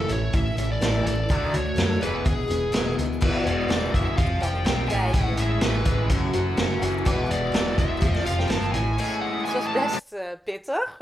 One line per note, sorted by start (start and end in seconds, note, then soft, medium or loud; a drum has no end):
0.00 0.11 A4 medium
0.08 0.29 A1 medium
0.08 0.32 A2 medium
0.08 0.32 E3 medium
0.08 0.32 A3 soft
0.08 0.33 C#4 soft
0.08 0.33 E4 medium
0.08 0.35 C#5 medium
0.08 closed hi-hat medium
0.33 0.53 A1 medium
0.33 0.56 A2 medium
0.33 0.57 E3 medium
0.33 0.58 A3 medium
0.33 0.57 C#4 medium
0.33 0.56 E4 medium
0.33 0.71 E5 medium
0.33 kick loud
0.33 closed hi-hat medium
0.57 0.77 A1 medium
0.57 0.80 A2 medium
0.57 0.80 E3 medium
0.57 0.81 A3 soft
0.57 0.81 C#4 medium
0.57 0.81 E4 medium
0.57 closed hi-hat medium
0.72 1.06 D5 medium
0.81 1.01 A1 medium
0.81 1.30 A2 medium
0.81 1.28 E3 medium
0.81 1.29 A3 medium
0.81 1.30 C#4 medium
0.81 1.31 E4 medium
0.81 snare loud
0.81 closed hi-hat medium
1.05 1.25 A1 medium
1.05 1.28 A2 medium
1.05 1.28 E3 medium
1.05 1.56 D5 medium
1.05 closed hi-hat medium
1.29 1.50 D2 medium
1.29 1.53 D3 medium
1.29 1.54 A3 medium
1.29 1.53 D4 medium
1.29 1.52 F#4 medium
1.29 kick loud
1.29 closed hi-hat medium
1.53 1.73 D2 medium
1.53 1.76 D3 medium
1.53 1.76 A3 soft
1.53 1.77 D4 soft
1.53 1.76 F#4 soft
1.53 2.05 C#5 medium
1.53 closed hi-hat medium
1.76 1.97 F#2 medium
1.76 2.01 D3 medium
1.76 2.02 A3 medium
1.76 2.01 D4 medium
1.76 2.01 F#4 medium
1.76 snare loud
1.76 closed hi-hat medium
2.01 2.21 E1 medium
2.01 2.25 E2 medium
2.01 2.25 B2 medium
2.01 2.24 E3 soft
2.01 2.25 G#3 soft
2.01 2.25 B3 soft
2.01 2.26 G#4 medium
2.01 2.26 B4 medium
2.01 closed hi-hat medium
2.25 2.46 E1 medium
2.25 2.48 E2 medium
2.25 2.48 B2 medium
2.25 2.50 E3 medium
2.25 2.48 G#3 medium
2.25 2.48 B3 medium
2.25 2.94 G#4 medium
2.25 2.47 G#4 medium
2.25 kick loud
2.25 closed hi-hat medium
2.48 2.69 E1 medium
2.48 2.72 E2 medium
2.48 2.72 B2 medium
2.48 2.72 E3 soft
2.48 2.71 G#3 soft
2.48 2.72 B3 soft
2.48 2.72 G#4 soft
2.48 closed hi-hat medium
2.72 2.93 E1 medium
2.72 3.19 E2 medium
2.72 3.20 B2 medium
2.72 3.20 E3 medium
2.72 3.20 G#3 medium
2.72 3.21 B3 medium
2.72 3.22 G#4 medium
2.72 snare loud
2.72 closed hi-hat medium
2.98 3.18 D2 medium
2.98 3.20 E2 medium
2.98 3.20 B2 medium
2.98 closed hi-hat medium
3.21 3.45 E1 medium
3.21 3.70 E2 medium
3.21 3.70 B2 medium
3.21 3.67 E3 medium
3.21 3.68 G#3 medium
3.21 3.69 B3 medium
3.21 3.70 F#4 medium
3.21 3.48 B4 medium
3.21 kick loud
3.21 crash loud
3.46 3.69 E1 medium
3.46 3.93 G#3 medium
3.46 3.95 D5 medium
3.46 closed hi-hat medium
3.68 3.93 E1 medium
3.68 4.17 E3 medium
3.68 4.17 G#3 medium
3.68 4.18 B3 medium
3.68 4.18 F#4 medium
3.68 snare loud
3.68 closed hi-hat medium
3.94 4.17 F#1 medium
3.94 4.18 G#3 medium
3.94 4.20 E5 medium
3.94 kick medium
3.94 closed hi-hat medium
4.17 4.41 F1 medium
4.17 4.42 F3 medium
4.17 4.42 G3 medium
4.17 4.41 C4 medium
4.17 4.39 F4 medium
4.17 4.40 F5 medium
4.17 kick loud
4.17 closed hi-hat medium
4.40 4.65 F1 medium
4.40 4.64 G3 soft
4.40 4.65 C4 soft
4.40 4.65 F4 medium
4.40 4.65 G5 loud
4.40 closed hi-hat medium
4.65 4.89 B1 medium
4.65 4.90 F3 medium
4.65 4.90 G3 medium
4.65 4.90 C4 medium
4.65 4.88 F4 medium
4.65 4.88 G5 medium
4.65 snare loud
4.65 closed hi-hat medium
4.89 5.13 A1 medium
4.89 5.12 A2 medium
4.89 5.13 G#3 soft
4.89 5.14 C#4 soft
4.89 5.14 E4 soft
4.89 5.14 G#5 medium
4.89 closed hi-hat medium
5.13 5.37 A1 medium
5.13 5.62 A2 medium
5.13 5.60 E3 medium
5.13 5.61 G#3 medium
5.13 5.62 C#4 medium
5.13 5.63 E4 medium
5.13 5.39 F#5 loud
5.13 kick loud
5.13 closed hi-hat medium
5.37 5.61 A1 medium
5.37 5.85 G#3 medium
5.37 5.64 E5 medium
5.37 closed hi-hat medium
5.61 5.85 A1 medium
5.61 6.09 E3 medium
5.61 6.10 G#3 medium
5.61 6.11 C#4 medium
5.61 6.11 E4 medium
5.61 6.08 B4 medium
5.61 snare loud
5.61 closed hi-hat loud
5.85 6.09 A1 medium
5.85 6.10 G#3 medium
5.85 kick medium
5.85 closed hi-hat medium
6.09 6.33 F#1 medium
6.09 6.34 F#2 medium
6.09 6.34 C#3 medium
6.09 6.35 E3 medium
6.09 6.34 A3 medium
6.09 6.33 C#4 medium
6.09 6.32 F#4 medium
6.09 kick loud
6.09 closed hi-hat medium
6.33 6.57 F#1 medium
6.33 6.56 E3 soft
6.33 6.57 A3 medium
6.33 6.58 C#4 medium
6.33 6.58 F#4 medium
6.33 closed hi-hat medium
6.57 6.81 F#1 medium
6.57 6.82 E3 medium
6.57 6.82 A3 medium
6.57 6.81 C#4 medium
6.57 6.81 F#4 medium
6.57 snare loud
6.57 closed hi-hat medium
6.81 7.05 F#1 medium
6.81 7.05 E3 soft
6.81 7.06 A3 soft
6.81 7.06 C#4 medium
6.81 7.06 F#4 medium
6.81 closed hi-hat medium
7.05 7.29 E1 medium
7.05 7.54 E2 medium
7.05 7.54 B2 medium
7.05 7.51 E3 medium
7.05 7.52 G#3 medium
7.05 7.53 B3 medium
7.05 7.54 F#4 medium
7.05 7.31 B4 medium
7.05 kick loud
7.05 closed hi-hat medium
7.29 7.53 E1 medium
7.29 7.76 G#3 medium
7.29 7.75 D5 medium
7.29 closed hi-hat medium
7.52 7.77 E1 medium
7.52 8.00 E3 medium
7.52 8.01 G#3 medium
7.52 8.02 B3 medium
7.52 8.02 F#4 medium
7.52 snare loud
7.52 closed hi-hat medium
7.77 8.02 E1 medium
7.77 8.02 G#3 medium
7.77 8.25 E5 medium
7.77 kick medium
7.77 closed hi-hat medium
8.01 8.25 F1 loud
8.01 8.25 F3 medium
8.01 8.26 G3 medium
8.01 8.26 C4 medium
8.01 8.24 F4 medium
8.01 kick loud
8.01 closed hi-hat medium
8.15 snare soft
8.25 8.49 F1 medium
8.25 8.48 G3 soft
8.25 8.49 C4 medium
8.25 8.50 F4 medium
8.25 8.38 F5 loud
8.25 closed hi-hat medium
8.39 8.50 G5 medium
8.39 snare soft
8.48 8.73 G1 medium
8.48 8.73 F3 medium
8.48 8.73 G3 medium
8.48 8.74 C4 medium
8.48 8.73 F4 medium
8.48 8.72 A5 loud
8.48 snare loud
8.48 closed hi-hat medium
8.72 8.97 A1 medium
8.72 8.97 A2 medium
8.72 8.98 C#4 soft
8.72 8.98 E4 soft
8.72 9.21 G#5 medium
8.72 closed hi-hat medium
8.76 8.98 G#3 soft
8.98 9.46 A2 medium
8.98 9.44 E3 medium
8.98 9.45 G#3 medium
8.98 9.46 C#4 medium
8.98 9.47 E4 medium
9.21 9.68 G#3 medium
9.21 9.44 F#5 medium
9.45 9.92 E3 medium
9.45 9.93 G#3 medium
9.45 9.92 C#4 medium
9.45 9.94 E4 medium
9.45 9.66 G#5 medium
9.67 9.93 G#3 medium
9.67 10.00 A5 medium
9.92 10.00 F#2 medium
9.92 10.00 C#3 medium
9.92 10.00 E3 medium
9.92 10.00 A3 medium
9.92 10.00 C#4 medium
9.92 10.00 F#4 medium